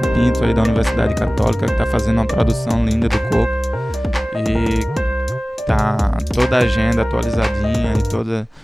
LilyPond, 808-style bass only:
\new Staff \with { instrumentName = "808-style bass" } { \clef bass \time 4/4 \key c \minor \tempo 4 = 146 c,4.~ c,16 c,8. ees,16 c,16 c,16 g,8. | c,4.~ c,16 c8. c,8 ees,16 c,8 c16 | c,4 c16. c,16. c,8 r8 c,16 c,16 c,8 ees16 | c,8. c16 r8. c8. bes,,8 d,16 c,8 c16 |
c,4.~ c,16 c,8. ees,16 c,16 c,16 g,8. | }